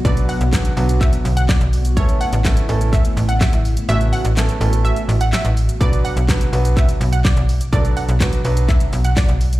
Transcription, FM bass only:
X:1
M:4/4
L:1/16
Q:1/4=125
K:Bm
V:1 name="FM bass" clef=bass
B,,,3 B,,,3 B,,,4 B,,,3 B,,,3 | A,,,3 A,,,3 A,,,4 A,,,3 A,,,3 | A,,,3 A,,,3 A,,,4 A,,,3 A,,,3 | B,,,3 B,,,3 B,,,4 B,,,3 B,,,3 |
B,,,3 B,,,3 B,,,4 B,,,3 B,,,3 |]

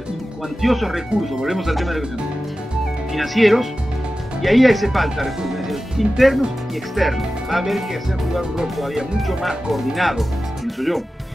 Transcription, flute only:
X:1
M:4/4
L:1/16
Q:1/4=113
K:D
V:1 name="Flute"
z4 a g f2 e6 z2 | z4 a f e f6- f z2 | e2 g2 b a g e6 z3 | z4 a f e f6- f z2 |
z4 g e d2 c6 z2 |]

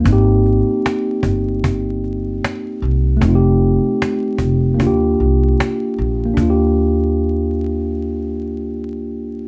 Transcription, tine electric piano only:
X:1
M:4/4
L:1/8
Q:"Swing 16ths" 1/4=76
K:Eb
V:1 name="Tine electric piano"
[B,CEG]8 | [=A,CEFG]4 [B,DFG]4 | [B,DFG]8 |]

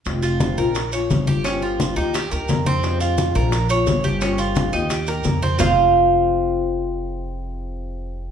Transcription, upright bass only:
X:1
M:4/4
L:1/8
Q:1/4=174
K:Fm
V:1 name="Upright bass" clef=bass
F,,,3 B,,,3 G,,,2- | G,,,3 E,,2 E,, F,,2- | F,,3 B,,,3 G,,,2- | G,,,3 E,,3 F,,2 |
F,,,8- | F,,,8 |]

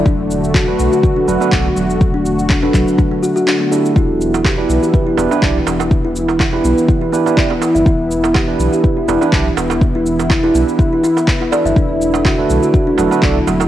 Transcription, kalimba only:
X:1
M:4/4
L:1/16
Q:"Swing 16ths" 1/4=123
K:Dmix
V:1 name="Kalimba"
D z3 F z2 F F D F, B, z2 F, z | z D z2 D D F, z D D F F D B, D z | E z3 G z2 G B E B, D z2 B, z | z E z2 E E B, z E E B, E E B, B, e |
E z3 G z2 G B E B, D z2 B, z | z E z2 E E B, z E E E B B E d e | D z3 F z2 F F D F, B, z2 F, z |]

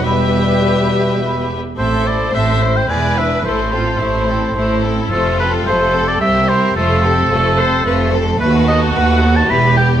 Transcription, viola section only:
X:1
M:3/4
L:1/8
Q:1/4=109
K:Em
V:1 name="Viola section"
G4- G z | [K:Am] A2 c2 B2 | A F E2 E2 | F2 A2 G2 |
F G A c B A | [K:Bphr] F4 G2 |]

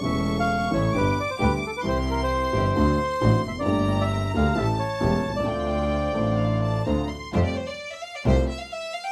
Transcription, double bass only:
X:1
M:4/4
L:1/8
Q:1/4=132
K:Dm
V:1 name="Double bass" clef=bass
E,,,3 A,,, G,,, z D,, z | C,,3 G,,, D,, z A,,, F,,, | G,,,3 D,, A,,, z E,,, C,, | D,,3 A,,,3 D,, z |
[K:F] F,, z3 C,, z3 |]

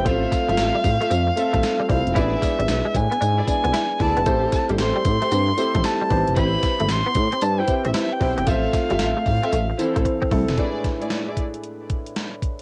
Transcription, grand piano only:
X:1
M:4/4
L:1/16
Q:"Swing 16ths" 1/4=114
K:Ephr
V:1 name="Grand piano"
[A,CFc]6 z4 [A,CFA]3 z [A,CEFc]2 | [G,^G,B,DEB]6 z4 [G,B,DEd]3 z [G,B,DEB]2 | [A,CEGc]6 z4 [A,CEGc]3 z [C^DEGBc]2- | [C^DEGBc]4 z6 [CEGBc]3 z [B,CEGc]2 |
[A,CFc]6 z4 [E,CA]3 z [CEA]2 | [A,,^G,DEB]16 |]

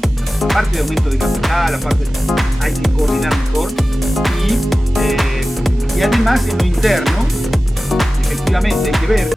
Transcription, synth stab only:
X:1
M:4/4
L:1/16
Q:"Swing 16ths" 1/4=128
K:Fphr
V:1 name="Synth stab"
z3 [A,CFA] z6 [A,CFA] z4 z | z3 [A,CFA] z6 [A,CFA] z4 z | z3 [A,CFA] z6 [A,CFA] z4 z | z3 [A,CFA] z12 |
z3 [G,B,EG] z6 [G,B,EG] z4 z |]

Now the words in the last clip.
aparte de aumento de capital, aparte hay que coordinar mejor. Y, eh, y además en lo interno, efectivamente hay que ver